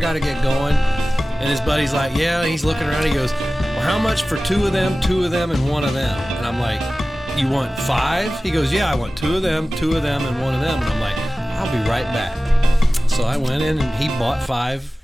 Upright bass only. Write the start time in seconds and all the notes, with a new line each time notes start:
0.23 C2
0.71 F1
1.19 A1
1.67 G1
1.97 F1
2.15 D2
2.64 G1
3.12 A#1
3.42 C2
3.60 F1
3.89 G1
4.09 A#1
4.37 A1
4.57 F1
5.05 A1
5.35 A#1
5.54 C2
5.85 D2
6.03 G1
6.53 C2
7.00 A#1
7.29 A1
7.50 A#1
7.78 C2
7.98 G1
8.46 C2
8.94 F2
9.23 D#2
9.43 D2
9.72 A#1
9.92 A1
10.40 C2
10.88 D2
11.18 C2
11.37 A#1
11.66 F1
11.86 G1
12.35 C2
12.83 A#1
13.13 C2
13.32 D2
13.80 G1
14.29 C2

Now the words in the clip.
got to get going," and his buddy's like, "Yeah." He's looking around. He goes, "Well, how much for two of them, two of them, and one of them?" And I'm like. You want five? He goes, Yeah, I want two of them, two of them, and one of them. And I'm like, I'll be right back. So I went in and he bought five